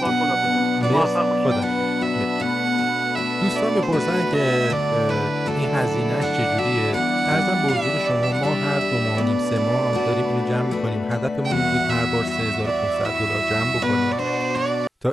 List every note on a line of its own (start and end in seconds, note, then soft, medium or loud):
0.00 0.11 C4 soft
0.00 0.83 D4 soft
0.00 4.64 D4 medium
0.00 0.11 G4 medium
0.00 0.81 F#5 medium
0.05 2.39 B2 medium
0.05 2.38 F#3 medium
0.05 4.65 B4 medium
0.44 0.82 B3 soft
0.82 1.61 B3 soft
0.82 1.62 D4 soft
0.82 1.63 F#4 medium
0.82 1.53 D5 medium
1.51 1.64 G5 medium
1.62 2.78 B3 soft
1.62 3.17 D4 soft
1.62 2.01 F#4 soft
1.62 2.03 F#5 medium
2.01 3.18 F#4 soft
2.01 2.43 E5 medium
2.40 4.68 B2 medium
2.40 4.67 A3 medium
2.40 3.17 F#5 medium
2.79 3.16 A3 soft
3.15 3.92 A3 soft
3.15 3.93 D4 medium
3.15 3.94 F#4 soft
3.15 3.57 E5 medium
3.56 3.84 D5 medium
3.83 3.94 C5 medium
3.92 5.08 A3 soft
3.92 5.46 D4 medium
3.92 4.30 F#4 medium
3.92 4.34 B4 medium
4.31 5.48 F#4 soft
4.31 4.73 E5 medium
4.66 6.90 F#3 medium
4.66 9.11 E4 medium
4.66 9.10 D5 medium
4.70 6.97 D3 medium
4.70 5.11 D5 medium
5.09 5.45 A3 soft
5.09 5.49 B4 medium
5.46 6.20 A3 medium
5.46 6.22 D4 medium
5.46 6.21 F#4 medium
5.46 6.23 A4 medium
6.21 7.01 A3 medium
6.21 7.69 D4 medium
6.21 6.58 F#4 medium
6.21 6.60 F#5 medium
6.59 7.01 F#4 medium
6.59 6.94 E5 medium
6.94 9.16 E2 medium
6.94 9.14 G3 medium
6.94 7.70 F#5 medium
7.31 7.67 G3 medium
7.69 8.42 G3 medium
7.69 8.43 D4 soft
7.69 8.43 G4 medium
7.69 8.07 E5 medium
8.06 8.25 D5 medium
8.23 8.32 E5 medium
8.33 8.45 F#5 medium
8.43 9.24 G3 soft
8.43 9.94 D4 medium
8.43 8.80 G4 medium
8.43 9.19 E5 medium
8.81 9.25 G4 soft
9.15 11.51 B2 medium
9.15 11.47 A3 medium
9.15 11.47 D4 soft
9.15 11.47 B4 medium
9.15 10.71 D5 medium
9.56 9.92 A3 soft
9.93 10.70 A3 soft
9.93 10.71 D4 medium
9.93 10.73 F#4 medium
10.71 11.57 A3 medium
10.71 11.58 D4 soft
10.71 11.11 F#4 soft
11.11 11.51 F#4 soft
11.45 11.53 G5 medium
11.50 13.80 E2 medium
11.50 13.78 G3 soft
11.50 14.88 F#4 medium
11.50 12.26 F#4 medium
11.50 13.78 E5 medium
11.50 11.91 F#5 medium
11.88 13.04 E4 soft
11.88 12.28 E5 medium
12.26 13.82 F#4 medium
12.26 12.64 E5 medium
12.66 13.07 D5 medium
13.05 13.88 E4 soft
13.05 13.84 E5 medium
13.78 14.88 B2 medium
13.78 14.13 B4 medium
13.78 14.88 D5 medium
13.83 14.54 F#4 soft
14.12 14.20 D5 medium
14.19 14.88 D4 soft
14.19 14.56 C5 medium
14.55 14.88 F#4 medium
14.55 14.88 D5 medium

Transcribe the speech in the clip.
با خدافظی می‌کنم. مرسی. خدا نگهد مرسی. دوستان می‌پرسن که این هزینهش چجوریه؟ ارزم به حضور شما ما هر دو ماه و نیم سه ماه داریم اینو جمع می‌کنیم. هدفمون بود هر بار 3500 دلار جمع بکنیم. تا